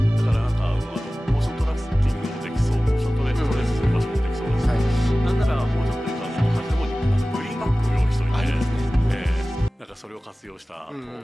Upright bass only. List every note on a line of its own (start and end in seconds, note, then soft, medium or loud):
0.00 0.31 A1 medium
0.32 0.77 A1 medium
1.28 1.42 A1 loud
1.92 2.06 G1 medium
2.56 3.80 A1 medium
3.83 3.98 A1 loud
4.47 4.61 A1 medium
4.63 5.88 A1 medium
6.38 6.53 A1 loud
7.02 7.17 G1 medium
7.66 8.91 A1 medium
8.94 9.08 A1 loud
9.58 9.68 A1 medium